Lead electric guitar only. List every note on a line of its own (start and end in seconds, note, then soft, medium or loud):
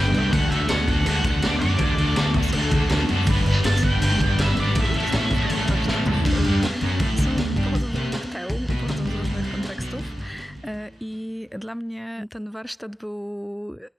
0.00 0.32 G5 medium
0.32 0.49 F#5 loud
0.51 0.68 E5 medium
0.68 1.05 F#5 loud
1.09 1.42 F#5 medium
1.47 1.60 D5 medium
1.61 2.31 D5 medium
3.66 3.84 A5 loud
3.84 4.41 G5 loud
4.41 4.60 E5 medium
4.60 4.81 D5 medium
4.81 5.53 E5 loud